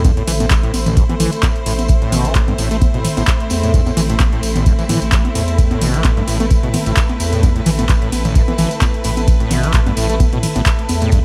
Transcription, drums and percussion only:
0.04 kick, closed hi-hat, ride, tambourine, high conga
0.17 closed hi-hat
0.27 open hi-hat, mid tom, ride, tambourine
0.40 closed hi-hat, tambourine, high conga
0.50 kick, clap, closed hi-hat, ride, tambourine
0.63 closed hi-hat
0.74 open hi-hat, ride, tambourine, high conga
0.86 closed hi-hat, mid tom, tambourine
0.97 kick, closed hi-hat, ride, tambourine
1.09 closed hi-hat, high conga
1.20 open hi-hat, mid tom, ride, tambourine
1.32 closed hi-hat, tambourine
1.43 kick, clap, closed hi-hat, ride, tambourine, high conga
1.56 closed hi-hat
1.66 open hi-hat, ride, tambourine
1.79 closed hi-hat, tambourine, high conga
1.88 kick, closed hi-hat, ride, tambourine
2.02 closed hi-hat
2.12 open hi-hat, mid tom, ride, tambourine, high conga
2.25 closed hi-hat, tambourine
2.35 kick, clap, closed hi-hat, ride, tambourine
2.48 closed hi-hat, high conga
2.58 open hi-hat, ride, tambourine
2.71 closed hi-hat, tambourine
2.81 kick, closed hi-hat, ride, tambourine, high conga
2.94 closed hi-hat
3.05 open hi-hat, mid tom, ride, tambourine
3.17 closed hi-hat, tambourine, high conga
3.27 kick, clap, closed hi-hat, ride, tambourine
3.40 closed hi-hat
3.50 open hi-hat, ride, tambourine, high conga
3.63 closed hi-hat, tambourine
3.74 kick, closed hi-hat, ride, tambourine
3.86 closed hi-hat, tambourine, high conga
3.97 open hi-hat, mid tom, ride, tambourine
4.10 closed hi-hat, tambourine
4.20 kick, clap, closed hi-hat, ride, tambourine, high conga
4.33 closed hi-hat
4.43 open hi-hat, ride, tambourine
4.56 closed hi-hat, mid tom, tambourine, high conga
4.66 kick, closed hi-hat, ride, tambourine
4.79 closed hi-hat, tambourine
4.89 open hi-hat, mid tom, ride, tambourine, high conga
5.01 closed hi-hat, tambourine
5.12 kick, clap, closed hi-hat, ride, tambourine
5.25 closed hi-hat, high conga
5.35 open hi-hat, ride, tambourine
5.48 closed hi-hat, tambourine
5.58 kick, closed hi-hat, ride, tambourine
5.71 closed hi-hat, high conga
5.81 open hi-hat, mid tom, ride, tambourine
5.94 closed hi-hat, tambourine
6.04 kick, clap, closed hi-hat, ride, tambourine, high conga
6.17 closed hi-hat
6.28 open hi-hat, ride, tambourine
6.40 closed hi-hat, tambourine, high conga
6.50 kick, closed hi-hat, ride, tambourine
6.63 closed hi-hat
6.74 open hi-hat, mid tom, ride, tambourine, high conga
6.86 closed hi-hat, tambourine
6.97 kick, clap, closed hi-hat, ride, tambourine
7.09 closed hi-hat, high conga
7.20 open hi-hat, ride, tambourine
7.33 closed hi-hat, tambourine
7.43 kick, closed hi-hat, ride, tambourine, high conga
7.56 closed hi-hat
7.66 open hi-hat, mid tom, ride, tambourine
7.79 closed hi-hat, tambourine, high conga
7.89 kick, clap, closed hi-hat, ride, tambourine
8.02 closed hi-hat
8.12 open hi-hat, ride, tambourine, high conga
8.25 closed hi-hat, mid tom, tambourine
8.35 kick, closed hi-hat, ride, tambourine
8.48 closed hi-hat, high conga
8.58 open hi-hat, mid tom, ride, tambourine
8.71 closed hi-hat, tambourine
8.81 kick, clap, closed hi-hat, ride, tambourine, high conga
8.94 closed hi-hat
9.04 open hi-hat, ride, tambourine
9.16 closed hi-hat, tambourine, high conga
9.28 kick, closed hi-hat, ride, tambourine
9.40 closed hi-hat
9.51 open hi-hat, mid tom, ride, tambourine, high conga
9.63 closed hi-hat, tambourine
9.74 kick, clap, closed hi-hat, ride, tambourine
9.86 closed hi-hat, high conga
9.97 open hi-hat, ride, tambourine
10.09 closed hi-hat, tambourine
10.20 kick, closed hi-hat, ride, tambourine, high conga
10.33 closed hi-hat
10.43 open hi-hat, mid tom, ride, tambourine
10.55 closed hi-hat, tambourine, high conga
10.66 kick, clap, closed hi-hat, ride, tambourine
10.79 closed hi-hat
10.89 open hi-hat, ride, tambourine, high conga
11.01 closed hi-hat, tambourine
11.11 kick, closed hi-hat, ride, tambourine

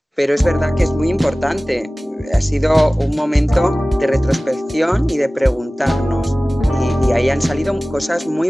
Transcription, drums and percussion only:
0.40 kick, closed hi-hat
0.80 kick, closed hi-hat
1.19 snare, closed hi-hat
1.58 closed hi-hat
1.97 closed hi-hat
2.34 kick, closed hi-hat
2.75 snare, closed hi-hat
2.99 snare
3.12 snare, closed hi-hat
3.35 kick, closed hi-hat
3.52 kick, closed hi-hat
3.91 kick, closed hi-hat
4.31 snare, closed hi-hat
4.52 closed hi-hat
4.69 closed hi-hat
5.09 closed hi-hat
5.46 kick, closed hi-hat
5.86 snare, closed hi-hat
6.24 closed hi-hat
6.50 closed hi-hat
6.64 kick, closed hi-hat
6.89 snare
7.03 kick, closed hi-hat
7.42 snare, closed hi-hat
7.64 closed hi-hat
7.81 closed hi-hat
8.21 closed hi-hat

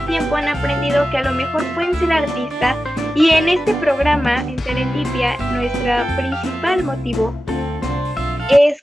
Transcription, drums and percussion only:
0.20 snare, closed hi-hat
0.54 kick, open hi-hat
0.89 snare, closed hi-hat
1.24 kick, open hi-hat
1.58 snare, closed hi-hat
1.93 kick, open hi-hat
2.27 snare, closed hi-hat
2.50 open hi-hat
2.62 kick, open hi-hat
2.97 snare, closed hi-hat
3.31 kick, open hi-hat
3.66 snare, closed hi-hat
3.89 open hi-hat
4.13 high tom
4.24 high tom
4.36 snare
4.58 kick, crash
4.70 kick
5.05 snare, closed hi-hat
5.27 open hi-hat
5.39 kick, open hi-hat
5.74 snare, closed hi-hat
6.09 kick, open hi-hat
6.43 snare, closed hi-hat
6.67 open hi-hat
6.78 kick, open hi-hat
7.13 snare, closed hi-hat
7.48 kick, open hi-hat
7.82 snare, closed hi-hat
8.05 open hi-hat
8.17 kick, open hi-hat
8.52 snare, closed hi-hat

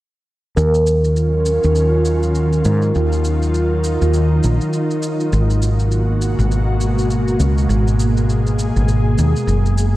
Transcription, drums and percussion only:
0.57 shaker
0.74 shaker
0.87 shaker
1.04 shaker
1.16 shaker
1.46 shaker
1.63 shaker
1.75 shaker
2.05 shaker
2.23 shaker
2.35 shaker
2.53 shaker
2.65 shaker
2.82 shaker
2.95 shaker
3.12 shaker
3.24 shaker
3.42 shaker
3.54 shaker
3.84 shaker
4.02 shaker
4.14 shaker
4.43 shaker
4.61 shaker
4.73 shaker
4.91 shaker
5.03 shaker
5.20 shaker
5.33 shaker
5.50 shaker
5.62 shaker
5.80 shaker
5.92 shaker
6.22 shaker
6.39 shaker
6.52 shaker
6.81 shaker
6.99 shaker
7.11 shaker
7.28 shaker
7.40 shaker
7.58 shaker
7.70 shaker
7.88 shaker
8.00 shaker
8.17 shaker
8.30 shaker
8.47 shaker
8.59 shaker
8.76 shaker
8.88 shaker
9.18 shaker
9.36 shaker
9.48 shaker
9.66 shaker
9.78 shaker

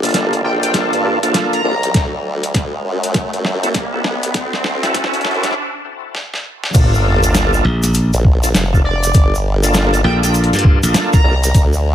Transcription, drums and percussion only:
0.03 closed hi-hat
0.05 closed hi-hat
0.09 closed hi-hat
0.11 closed hi-hat
0.12 snare, closed hi-hat
0.14 closed hi-hat
0.33 closed hi-hat
0.63 closed hi-hat
0.74 snare, closed hi-hat
0.93 closed hi-hat
1.23 closed hi-hat
1.34 snare, closed hi-hat
1.53 closed hi-hat
1.83 closed hi-hat
1.94 kick, snare, closed hi-hat
2.43 closed hi-hat
2.54 kick, snare, closed hi-hat
3.03 closed hi-hat
3.14 kick, snare, closed hi-hat
3.33 closed hi-hat
3.45 snare
3.63 closed hi-hat
3.74 kick, snare, closed hi-hat
4.04 snare
4.23 closed hi-hat
4.34 kick, snare, closed hi-hat
4.53 snare
4.64 snare
4.83 snare, closed hi-hat
4.94 kick, snare, closed hi-hat
5.04 snare
5.14 closed hi-hat
5.21 snare, closed hi-hat
5.25 closed hi-hat
5.31 closed hi-hat
5.35 closed hi-hat
5.43 snare, closed hi-hat
5.51 snare
6.15 snare
6.34 snare
6.64 snare
6.74 kick, closed hi-hat, crash, shaker
6.94 shaker
7.23 closed hi-hat, shaker
7.35 snare, closed hi-hat, shaker
7.53 shaker
7.83 snare, closed hi-hat, shaker
7.94 closed hi-hat, shaker
8.13 closed hi-hat, shaker
8.25 kick
8.43 closed hi-hat, shaker
8.55 snare, closed hi-hat, shaker
8.74 kick, shaker
9.04 closed hi-hat, shaker
9.14 kick, closed hi-hat, shaker
9.35 shaker
9.63 closed hi-hat, shaker
9.74 snare, closed hi-hat, shaker
9.94 closed hi-hat, shaker
10.23 snare, closed hi-hat, shaker
10.34 closed hi-hat, shaker
10.44 closed hi-hat
10.53 snare, closed hi-hat, shaker
10.59 closed hi-hat
10.65 kick
10.83 closed hi-hat, shaker
10.94 snare, closed hi-hat, shaker
11.13 kick, snare, closed hi-hat, shaker
11.44 closed hi-hat, shaker
11.55 kick, closed hi-hat, shaker
11.73 shaker

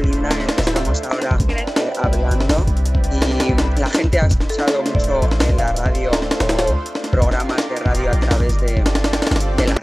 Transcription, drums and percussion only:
0.04 kick
0.13 closed hi-hat
0.31 snare, closed hi-hat
0.40 snare
0.49 snare, closed hi-hat
0.58 snare, closed hi-hat
0.67 snare, closed hi-hat
0.76 snare, closed hi-hat
0.85 closed hi-hat
1.03 closed hi-hat
1.13 snare
1.22 snare, closed hi-hat
1.31 kick
1.40 kick, closed hi-hat
1.49 snare
1.58 closed hi-hat
1.67 snare
1.76 snare, closed hi-hat
1.95 closed hi-hat
2.04 kick
2.13 closed hi-hat
2.31 closed hi-hat
2.40 snare
2.49 snare, open hi-hat
2.58 kick
2.67 closed hi-hat
2.77 closed hi-hat
2.86 closed hi-hat
2.95 kick
3.04 closed hi-hat
3.22 snare, closed hi-hat
3.31 snare
3.40 snare, closed hi-hat
3.49 kick
3.58 snare, closed hi-hat
3.77 closed hi-hat
3.86 snare
3.94 snare, closed hi-hat
4.04 kick
4.13 kick, closed hi-hat
4.31 kick, closed hi-hat
4.40 snare
4.49 closed hi-hat
4.59 snare
4.68 snare, closed hi-hat
4.86 snare, closed hi-hat
4.95 kick
5.04 closed hi-hat
5.22 closed hi-hat
5.31 snare
5.40 snare, open hi-hat
5.49 kick
5.58 closed hi-hat
5.68 closed hi-hat
5.76 closed hi-hat
5.86 kick
5.95 closed hi-hat
6.13 snare, closed hi-hat
6.22 snare
6.31 snare, closed hi-hat
6.40 snare, closed hi-hat
6.49 snare, closed hi-hat
6.59 snare, closed hi-hat
6.67 closed hi-hat
6.86 closed hi-hat
6.95 snare
7.04 snare, closed hi-hat
7.13 kick
7.22 kick, closed hi-hat
7.31 snare
7.40 closed hi-hat
7.49 snare
7.58 snare, closed hi-hat
7.76 closed hi-hat
7.86 kick
7.95 closed hi-hat
8.13 closed hi-hat
8.22 snare
8.31 snare, open hi-hat
8.40 kick
8.49 closed hi-hat
8.59 closed hi-hat
8.68 closed hi-hat
8.77 kick
8.86 snare, closed hi-hat
8.95 snare, closed hi-hat
9.04 snare, closed hi-hat
9.13 snare, closed hi-hat
9.22 snare, closed hi-hat
9.27 snare, closed hi-hat
9.31 snare, closed hi-hat
9.36 snare, closed hi-hat
9.40 closed hi-hat
9.58 snare, closed hi-hat
9.67 snare, closed hi-hat

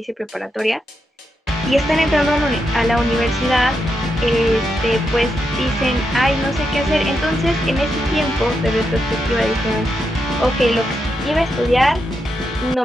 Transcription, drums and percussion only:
0.29 closed hi-hat
0.59 closed hi-hat
0.88 closed hi-hat
1.19 closed hi-hat
1.48 kick, crash
1.64 snare
1.78 kick, crash
1.92 snare
2.08 kick, crash
2.23 snare
2.37 kick, crash
2.52 snare
2.67 kick, crash
2.83 snare
2.97 kick, crash
3.13 snare
3.27 kick, crash
3.43 snare
3.57 kick, crash
3.72 snare
3.87 kick, crash
4.03 snare
4.17 kick, crash
4.32 snare
4.47 kick, crash
4.63 snare
4.77 kick, crash
4.92 snare
5.07 kick, crash
5.23 snare
5.37 kick, crash
5.53 snare
5.67 kick, crash
5.83 snare
5.97 kick, crash
6.12 snare
6.27 kick, crash
6.42 snare
6.57 kick, crash
6.72 snare
6.87 kick, crash
7.03 snare
7.17 kick, crash
7.32 snare
7.46 kick, crash
7.62 snare
7.76 kick, crash
7.91 snare
8.05 kick, crash
8.20 snare
8.36 kick, crash
8.50 snare
8.65 kick, crash
8.80 snare
8.96 kick, crash
9.11 snare
9.26 kick, crash
9.40 snare
9.55 kick, crash
9.71 snare
9.85 kick, crash
10.00 snare
10.15 kick, crash
10.30 snare
10.44 kick, crash
10.60 snare
10.74 snare
10.90 snare
11.05 kick, open hi-hat
11.19 snare
11.35 kick, open hi-hat
11.51 snare
11.65 kick, open hi-hat
11.80 snare
11.95 kick, open hi-hat
12.11 snare
12.25 kick, open hi-hat
12.40 snare
12.55 kick, open hi-hat
12.71 snare

